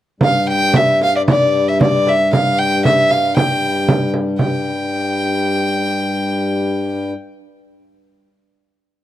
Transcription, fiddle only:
0.24 F5
0.49 G5
0.76 E5
1.03 F5
1.16 D5
1.28 D5
1.69 E5
1.81 D5
2.08 E5
2.33 F5
2.58 G5
2.85 E5
3.11 F5
3.37 G5
4.39 G5

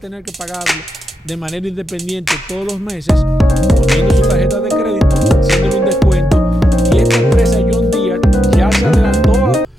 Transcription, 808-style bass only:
3.09 F1
3.40 F1
3.60 C2
3.70 F1
4.10 F1
4.30 F#1
5.01 F#1
5.21 A#2
5.31 F#1
6.02 F#1
6.32 A#1
6.62 A#1
6.92 A#2
7.23 C#3
7.32 A#1
8.23 C2
8.53 C2
8.84 E3
8.93 C2
9.13 D2
9.24 C2
9.44 C3

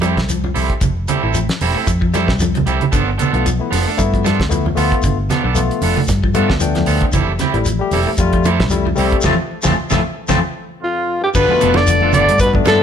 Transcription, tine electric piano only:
3.33 A3 B3 F4
3.59 A3 B3 E4
3.97 A3 B3 E4
4.49 A3 B3 E4
4.75 A3 B3 F4
5.55 A3 B3 F4
6.34 A3 B3 F4
6.60 A3 B3 D4 G5
7.54 G3 A3 E4
7.79 G3 A3 G4
8.19 G3 A3 F4
8.70 G3 A3 E4
8.96 G3 A3 C4
9.24 F3 A3 C4
9.63 F3 A3 C4
9.92 F3 A3 C4
10.29 F3 A3 C4
11.50 A3 B3 F4
12.02 A3 B3 F4
12.54 A3 B3 D4

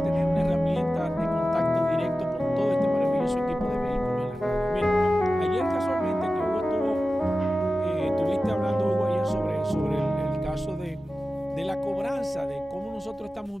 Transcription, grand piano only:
Already playing: E2
0.36 G#3
0.77 B3
1.18 G#3
1.59 B2
2.00 B3
2.40 B2
2.79 G#3
3.20 B3
3.60 G#3
4.00 B2
4.41 B3
4.81 F#2
5.21 F#3
5.60 C#4
6.00 F#3
6.41 A3
6.81 C#4
7.22 F#2
7.61 F#3
8.02 A3 D#4
8.43 G#2
8.86 F#3
9.30 G#3 D#4
9.70 C#2 E3 G#3 C#4

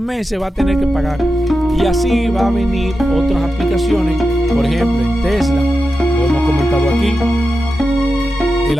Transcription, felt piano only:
0.59 C#4
1.19 F4
1.50 D#4
1.80 F4
2.10 A#3
2.39 A#3
3.00 C#4
3.60 F4
3.90 D#4
4.20 F4
4.50 A#3
4.80 A#3
5.40 C#4
6.00 F4
6.30 D#4
6.60 F4
6.91 A#3
7.20 A#3
7.80 C#4
8.40 F4
8.70 D#4

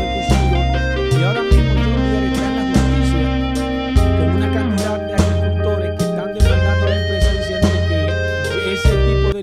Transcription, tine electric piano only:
Already playing: D#4 A#4 C5
0.27 D#4 A#4 F5
0.69 D#4 A#4 F5
1.10 D#4 A#4 F5
1.51 D#4 A#4 D5
1.92 D#4 A#4 C5
2.31 D#4 A#4 C5
2.73 D#4 A#4 D5
3.14 D#4 A#4 D5
3.55 D#4 A#4 D5
3.96 G4 G#4 D#5
4.35 G4 G#4 C5
4.76 G4 G#4 D#5
5.16 G4 G#4 D#5
5.59 G4 G#4 D#5
5.99 G4 G#4 D#5
6.41 G4 G#4 D#5
6.81 G4 G#4 D#5
7.22 G4 G#4 D#5
7.62 G4 G#4 D#5
8.02 G4 G#4 D#5
8.43 G4 G#4 A#4
8.84 D#4 A#4 D5
9.25 D#4 A#4 D5

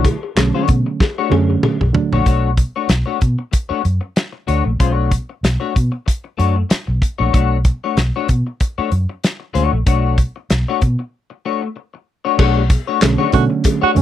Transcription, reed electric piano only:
Already playing: D3 F#3 A3 E4
0.36 D3 F#3 A3 C#4
1.30 D3 F#3 A3 C#4
1.93 D3 F#3 A3 D4
13.01 D3 F#3 A3 C#4
13.33 D3 F#3 A3 C#4
13.95 D3 F#3 A3 C#4

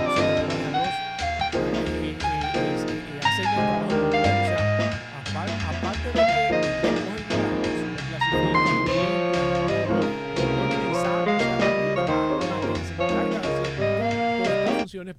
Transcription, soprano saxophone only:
0.06 D5
0.20 D#5
0.74 G5
1.22 F5
1.41 G5
2.24 G#5
2.43 G5
3.25 A#5
3.46 G#5
4.14 F5
4.48 D#5
6.18 F5
6.52 D#5
8.21 A#5
8.54 C6
8.88 C#5
9.69 D#5
9.85 C5
9.91 C#5
10.03 A#4
10.94 C#5
11.28 F5
11.41 F5
11.62 D#5
11.96 C#5
12.10 C5
12.42 C#5
12.51 C5
12.62 A#4
12.69 C5
13.00 C#5
13.82 D#5
14.02 F5
14.48 D#5
14.69 G5

